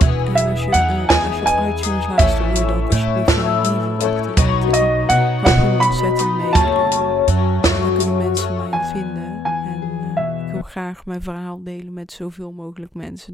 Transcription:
0.01 0.66 E1 medium
0.01 0.73 E3 medium
0.01 0.73 B3 medium
0.01 0.74 G#4 medium
0.01 kick medium
0.01 closed hi-hat medium
0.35 0.74 E5 medium
0.35 closed hi-hat medium
0.72 1.06 E2 medium
0.72 1.10 E3 soft
0.72 1.10 B3 medium
0.72 1.10 D#4 medium
0.72 1.09 G#4 medium
0.72 1.11 F#5 medium
0.72 closed hi-hat medium
1.09 2.07 E2 medium
1.09 1.84 E3 medium
1.09 1.84 B3 medium
1.09 1.83 D#4 soft
1.09 1.82 G#4 medium
1.09 1.44 G#5 medium
1.09 kick medium
1.09 snare loud
1.09 closed hi-hat medium
1.46 2.21 G#5 loud
1.46 closed hi-hat medium
1.83 2.20 B3 soft
1.83 2.20 D#4 soft
1.83 2.19 G#4 soft
1.83 closed hi-hat medium
2.18 2.84 A1 medium
2.18 2.92 A2 medium
2.18 2.92 E3 medium
2.18 2.90 A3 medium
2.18 2.91 C#4 medium
2.18 2.92 E4 medium
2.18 2.93 A4 medium
2.18 3.23 E5 medium
2.18 kick medium
2.18 closed hi-hat medium
2.55 closed hi-hat medium
2.92 3.24 A2 medium
2.92 3.28 A3 medium
2.92 3.28 C#4 medium
2.92 3.28 E4 medium
2.92 3.27 A4 medium
2.92 closed hi-hat medium
3.28 4.25 A2 medium
3.28 4.02 A2 medium
3.28 4.01 E3 medium
3.28 4.01 A3 medium
3.28 4.01 C#4 medium
3.28 4.00 E4 medium
3.28 4.00 A4 medium
3.28 kick medium
3.28 snare loud
3.28 closed hi-hat medium
3.64 closed hi-hat medium
4.00 4.36 A3 soft
4.00 4.37 C#4 soft
4.00 4.37 E4 soft
4.00 4.37 A4 medium
4.00 closed hi-hat medium
4.37 5.02 B1 medium
4.37 5.09 B2 medium
4.37 5.09 F#3 medium
4.37 5.09 B3 medium
4.37 5.10 D#4 medium
4.37 5.11 F#4 medium
4.37 kick medium
4.37 closed hi-hat medium
4.73 5.11 D#5 medium
4.73 closed hi-hat medium
5.09 5.42 B2 medium
5.09 5.46 F#3 medium
5.09 5.45 B3 medium
5.09 5.45 D#4 medium
5.09 5.44 F#4 medium
5.09 5.43 F#5 medium
5.09 closed hi-hat medium
5.45 6.43 B2 medium
5.45 6.19 B2 soft
5.45 6.19 F#3 medium
5.45 6.19 B3 medium
5.45 6.18 D#4 medium
5.45 6.17 F#4 medium
5.45 5.83 F#5 medium
5.45 kick medium
5.45 snare loud
5.45 closed hi-hat medium
5.80 6.50 B5 medium
5.80 closed hi-hat medium
6.18 6.55 B3 soft
6.18 6.55 D#4 soft
6.18 6.55 F#4 soft
6.18 closed hi-hat medium
6.53 7.20 F#1 medium
6.53 7.28 F#2 medium
6.53 7.28 C#3 medium
6.53 7.26 F#3 medium
6.53 7.27 A3 medium
6.53 7.27 C#4 medium
6.53 7.28 F#4 medium
6.53 8.32 A5 medium
6.53 kick medium
6.53 closed hi-hat medium
6.91 closed hi-hat medium
7.27 7.60 F#2 medium
7.27 7.63 F#3 medium
7.27 7.63 A3 medium
7.27 7.62 C#4 medium
7.27 7.62 F#4 medium
7.27 closed hi-hat soft
7.63 8.61 F#2 medium
7.63 8.37 F#2 medium
7.63 8.37 C#3 medium
7.63 8.37 F#3 medium
7.63 8.37 A3 medium
7.63 8.37 C#4 medium
7.63 8.36 F#4 medium
7.63 kick medium
7.63 snare medium
7.63 closed hi-hat medium
8.00 closed hi-hat medium
8.37 8.74 F#3 soft
8.37 8.74 A3 soft
8.37 8.74 C#4 soft
8.37 8.73 F#4 soft
8.37 closed hi-hat medium
8.73 10.61 E2 soft
8.73 10.54 B3 soft
8.73 9.44 G#5 medium
9.45 10.61 E3 soft
9.45 10.21 G#5 medium
9.82 10.61 G#4 soft
10.17 10.61 B2 soft
10.17 10.61 E5 medium
10.55 10.61 B3 soft

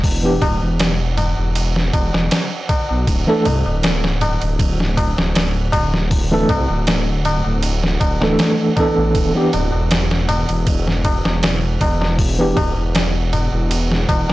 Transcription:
0.00 0.38 E1 loud
0.00 kick loud
0.04 open hi-hat medium
0.04 tabla na soft
0.23 0.40 E3 medium
0.23 0.41 B3 medium
0.23 0.41 D4 medium
0.23 0.42 G4 medium
0.41 0.59 D1 medium
0.41 kick medium
0.41 ride medium
0.41 tabla na medium
0.41 tabla ge medium
0.61 1.34 E1 loud
0.61 tabla na soft
0.80 snare loud
0.80 ride medium
0.80 tabla na soft
1.17 ride medium
1.17 tabla na medium
1.17 tabla ge medium
1.37 1.91 E1 loud
1.37 tabla na soft
1.55 ride medium
1.55 tabla na soft
1.76 snare soft
1.93 2.11 E1 medium
1.93 kick medium
1.93 ride medium
1.93 tabla na medium
2.13 2.30 E1 medium
2.13 snare medium
2.13 tabla na medium
2.31 snare loud
2.31 ride medium
2.31 tabla na soft
2.69 kick medium
2.69 ride medium
2.69 tabla na medium
2.89 3.06 B1 medium
2.89 tabla na soft
3.07 3.25 D1 loud
3.07 kick loud
3.07 ride medium
3.07 tabla na soft
3.27 3.44 E3 medium
3.27 3.45 A3 medium
3.27 3.45 D4 medium
3.27 3.46 A4 medium
3.45 3.64 C2 medium
3.45 ride medium
3.45 tabla na medium
3.45 tabla ge medium
3.66 4.38 D1 medium
3.66 tabla na medium
3.83 snare loud
3.83 ride medium
3.83 tabla na soft
4.04 snare soft
4.21 ride medium
4.21 tabla na medium
4.21 tabla ge medium
4.41 5.14 D1 loud
4.41 ride soft
4.41 tabla na medium
4.59 kick loud
4.59 ride medium
4.59 tabla na soft
4.79 snare soft
4.79 tabla ge medium
4.97 kick medium
4.97 ride medium
4.97 tabla na medium
5.17 5.71 D1 medium
5.17 snare soft
5.17 tabla na soft
5.35 snare loud
5.35 ride medium
5.35 tabla na soft
5.72 6.46 D1 loud
5.72 kick medium
5.72 ride medium
5.72 tabla na loud
5.93 snare soft
5.93 tabla na soft
6.11 kick loud
6.11 open hi-hat medium
6.11 tabla na soft
6.31 6.48 E3 medium
6.31 6.49 A3 medium
6.31 6.49 D4 medium
6.31 6.50 A4 loud
6.49 6.67 C2 medium
6.49 kick medium
6.49 ride medium
6.49 tabla na medium
6.49 tabla ge medium
6.68 7.42 D1 medium
6.68 tabla na medium
6.87 snare loud
6.87 ride medium
6.87 tabla na soft
7.25 ride medium
7.25 tabla na medium
7.25 tabla ge medium
7.45 7.98 D1 loud
7.45 tabla na soft
7.63 ride medium
7.63 tabla na soft
7.84 snare soft
8.00 8.19 D1 medium
8.00 kick medium
8.00 ride medium
8.00 tabla na medium
8.21 8.37 D1 medium
8.21 8.73 E3 medium
8.21 8.73 A3 medium
8.21 8.74 D4 medium
8.21 8.74 A4 medium
8.21 snare medium
8.21 tabla na soft
8.39 snare loud
8.39 ride medium
8.39 tabla na soft
8.76 9.30 E3 medium
8.76 9.31 B3 medium
8.76 9.31 D4 medium
8.76 9.31 A4 medium
8.76 kick medium
8.76 ride medium
8.76 tabla na loud
8.97 9.13 A1 medium
8.97 tabla na soft
9.14 9.33 E1 medium
9.14 kick loud
9.14 ride medium
9.14 tabla na soft
9.35 9.52 E3 medium
9.35 9.52 B3 medium
9.35 9.53 D4 medium
9.35 9.53 G4 medium
9.53 9.71 D1 medium
9.53 ride medium
9.53 tabla na medium
9.53 tabla ge medium
9.72 10.46 E1 loud
9.72 tabla na soft
9.90 snare loud
9.90 ride medium
9.90 tabla na soft
10.11 snare soft
10.29 ride medium
10.29 tabla na medium
10.29 tabla ge medium
10.48 11.22 E1 loud
10.48 ride soft
10.48 tabla na soft
10.67 kick loud
10.67 ride medium
10.67 tabla na soft
10.88 snare soft
10.88 tabla ge soft
11.05 kick medium
11.05 ride medium
11.05 tabla na medium
11.25 11.78 E1 medium
11.25 snare soft
11.25 tabla na soft
11.43 snare loud
11.43 ride medium
11.43 tabla na soft
11.81 12.53 E1 loud
11.81 kick medium
11.81 ride medium
11.81 tabla na medium
12.01 snare soft
12.01 tabla na soft
12.19 kick loud
12.19 open hi-hat medium
12.19 tabla na soft
12.39 12.56 E3 medium
12.39 12.56 B3 medium
12.39 12.57 D4 medium
12.39 12.57 G4 medium
12.56 12.74 D1 medium
12.56 kick medium
12.56 ride medium
12.56 tabla na medium
12.56 tabla ge medium
12.77 13.49 E1 medium
12.77 tabla na soft
12.94 snare loud
12.94 ride medium
12.94 tabla na soft
13.33 ride medium
13.33 tabla na medium
13.33 tabla ge medium
13.53 14.05 E1 loud
13.53 tabla na soft
13.70 ride medium
13.70 tabla na soft
13.92 snare soft
14.09 14.26 E1 medium
14.09 kick medium
14.09 ride medium
14.09 tabla na medium
14.28 tabla na soft

